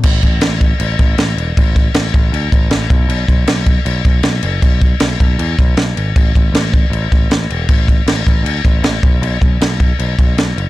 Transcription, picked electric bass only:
\new Staff \with { instrumentName = "Picked electric bass" } { \clef bass \time 4/4 \key b \dorian \tempo 4 = 157 a,,8 a,,8 a,,4 a,,8 a,,8 a,,8 e,,8 | a,,4 a,,8 a,,8 d,8 a,,8 a,,8 b,,8 | b,,8 b,,8 b,,4 b,,8 b,,8 b,,8 fis,,8 | b,,4 b,,8 b,,8 e,8 b,,8 b,,8 gis,,8 |
a,,8 a,,8 a,,4 a,,8 a,,8 a,,8 e,,8 | a,,4 a,,8 a,,8 d,8 a,,8 a,,8 b,,8 | b,,8 b,,8 b,,4 b,,8 b,,8 b,,8 fis,,8 | }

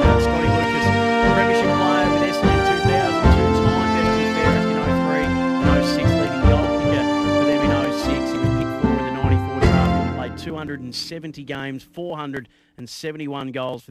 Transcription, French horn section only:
\new Staff \with { instrumentName = "French horn section" } { \time 4/4 \key f \major \tempo 4 = 75 bes2 d'4 g'8. e'16 | a2 c'4 d'8 e'16 f'16 | d'2 e'4 r4 | f'8 r2. r8 | }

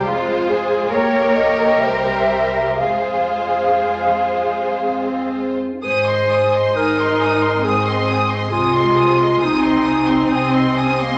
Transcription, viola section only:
\new Staff \with { instrumentName = "Viola section" } { \clef bass \time 3/4 \key f \minor \tempo 4 = 66 aes8 aes8 bes4 g4 | aes2. | \key aes \major r4 ees'4 c'4 | aes4 c'2 | }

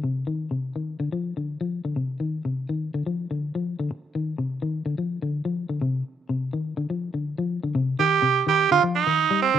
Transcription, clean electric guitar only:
\new Staff \with { instrumentName = "Clean electric guitar" } { \clef bass \time 4/4 \key c \dorian \tempo 4 = 125 c8 ees8 c8 ees8 d16 f8 d8 f8 d16 | c8 ees8 c8 ees8 d16 f8 d8 f8 d16 | r8 ees8 c8 ees8 d16 f8 d8 f8 d16 | c8 r8 c8 ees8 d16 f8 d8 f8 d16 |
c8 ees8 c8 ees8 d16 f8 ees8 g8 d16 | }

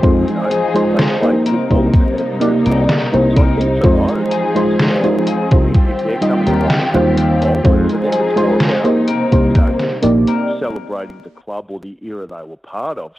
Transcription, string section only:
\new Staff \with { instrumentName = "String section" } { \time 4/4 \key f \minor \tempo 4 = 63 << { <f ees' aes'>4. <c bes ees'>2~ <c bes ees'>8 | <f aes'>2 <ees f' g'>2 | <f ees' aes'>4. <c bes>4. r4 | } \\ { c'4. g2~ g8 | c'1~ | c'4. g4. r4 | } >> }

